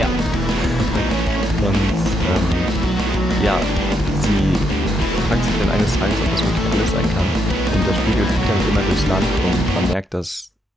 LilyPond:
<<
  \new Staff \with { instrumentName = "Lead electric guitar" } { \time 4/4 \key a \lydian \tempo 4 = 193 <b b'>8 <dis' dis''>8 <e e'>8. <fis fis'>16 <e e'>8 <e e'>8 <dis' dis''>8 <cis' cis''>8~ | <cis' cis''>8 r2. r8 | <dis' dis''>8 <e e'>8 <fis fis'>8. <gis gis'>16 <fis fis'>8 <fis fis'>4 <d' d''>8~ | <d' d''>8 r2. r8 |
<e e'>8 <fis fis'>8 <gis gis'>8. <a a'>16 <gis gis'>8 r4. | <e e'>8 <gis gis'>8 <a a'>8. <b b'>16 <a a'>8 r4. | <b b'>8 <dis' dis''>4~ <dis' dis''>16 <e e'>8 <e e'>8 <fis fis'>8 <fis fis'>8 <g g'>16 | <g g'>2 r2 | }
  \new Staff \with { instrumentName = "Distorted electric guitar" } { \clef bass \time 4/4 \key a \lydian r1 | r1 | r1 | r1 |
<e gis b e'>2 <e gis b e'>4. <a, e a cis' e'>8~ | <a, e a cis' e'>4. <a, e a cis' e'>2 r8 | <b, dis fis b dis'>2 <b, dis fis b dis'>4. <g, d g b d'>8~ | <g, d g b d'>4. <g, d g b d'>8 <b, fis b dis'>2 | }
  \new Staff \with { instrumentName = "Distorted electric guitar" } { \clef bass \time 4/4 \key a \lydian <e, b, e>8 <e, b,>8 <e, b,>8 <e, b, e>8 <e, b,>8 <e, b,>8 <e, b, e>8 <a, e a>8 | <a, e a>8 <a, e>8 <a, e>8 <a, e a>8 <a, e>8 <a, e>8 <a, e a>8 <a, e>8 | <b, fis b>8 <b, fis>8 <b, fis>8 <b, fis b>8 <b, fis>8 <b, fis>8 <b, fis b>8 <g, d g>8 | <g, d g>8 <g, d>8 <g, d>8 <g, d g>8 <g, d>8 <g, d>8 <g, d g>8 <g, d>8 |
<e, b, e>8 <e, b,>8 <e, b,>8 <e, b, e>8 <e, b,>8 <e, b,>8 <e, b, e>8 <a, e a>8 | <a, e a>8 <a, e>8 <a, e>8 <a, e a>8 <a, e>8 <a, e>8 <a, e a>8 <a, e>8 | <b, fis b>8 <b, fis>8 <b, fis>8 <b, fis b>8 <b, fis>8 <b, fis>8 <b, fis b>8 <g, d g>8 | <g, d g>8 <g, d>8 <g, d>8 <g, d g>8 <b, fis b>8 <b, fis>8 <b, fis b>8 <b, fis>8 | }
  \new Staff \with { instrumentName = "Overdriven electric guitar" } { \clef bass \time 4/4 \key a \lydian <e, b, e>8 <e, b,>8 <e, b,>8 <e, b, e>8 <e, b,>8 <e, b,>8 <e, b, e>8 <a, e a>8 | <a, e a>8 <a, e>8 <a, e>8 <a, e a>8 <a, e>8 <a, e>8 <a, e a>8 <a, e>8 | <b, fis b>8 <b, fis>8 <b, fis>8 <b, fis b>8 <b, fis>8 <b, fis>8 <b, fis b>8 <g, d g>8 | <g, d g>8 <g, d>8 <g, d>8 <g, d g>8 <g, d>8 <g, d>8 <g, d g>8 <g, d>8 |
<e, b, e>8 <e, b,>8 <e, b,>8 <e, b, e>8 <e, b,>8 <e, b,>8 <e, b, e>8 <a, e a>8 | <a, e a>8 <a, e>8 <a, e>8 <a, e a>8 <a, e>8 <a, e>8 <a, e a>8 <a, e>8 | <b, fis b>8 <b, fis>8 <b, fis>8 <b, fis b>8 <b, fis>8 <b, fis>8 <b, fis b>8 <g, d g>8 | <g, d g>8 <g, d>8 <g, d>8 <g, d g>8 <b, fis b>8 <b, fis>8 <b, fis b>8 <b, fis>8 | }
  \new Staff \with { instrumentName = "Analog synth bass" } { \clef bass \time 4/4 \key a \lydian e,,4 e,,8 e,,8 e,,8 e,,8 b,,8 a,,8 | a,,4 a,,8 a,,8 a,,8 a,,8 e,8 a,,8 | b,,4 b,,8 b,,8 b,,8 b,,8 fis,,8 g,,8 | g,,4 g,,8 g,,8 g,,8 g,,8 d,8 g,,8 |
e,,4 e,,8 e,,8 e,,8 e,,8 b,,8 a,,8 | a,,4 a,,8 a,,8 a,,8 a,,8 e,8 a,,8 | b,,4 b,,8 b,,8 b,,8 b,,8 fis,8 g,,8 | g,,4 g,,8 g,,8 b,,8 b,,8 fis,8 b,,8 | }
  \new DrumStaff \with { instrumentName = "Drums" } \drummode { \time 4/4 <hho bd>8 sn16 bd16 <hho bd>8 sn8 <hho bd>8 sn16 bd16 <hho bd>8 sn8 | <hho bd>8 sn16 bd16 <hho bd>8 sn8 <hho bd>8 sn16 bd16 <hho bd>8 sn8 | <hho bd>8 sn16 bd16 <hho bd>8 sn8 <hho bd>8 sn16 bd16 <hho bd>8 sn8 | <hho bd>8 sn16 bd16 <hho bd>8 sn8 <hho bd>8 sn16 bd16 <bd sn>8 sn8 |
<cymc bd>8 sn16 bd16 <hho bd>8 sn8 <hho bd>8 sn16 bd16 <hho bd>8 sn8 | <hho bd>8 sn16 bd16 <hho bd>8 sn8 <hho bd>8 sn16 bd16 <hho bd>8 sn8 | <hho bd>8 sn16 bd16 <hho bd>8 sn8 <hho bd>8 sn16 bd16 <hho bd>8 sn8 | <hho bd>8 sn16 bd16 <hho bd>8 sn8 <hho bd>8 sn16 bd16 <bd sn>8 sn8 | }
>>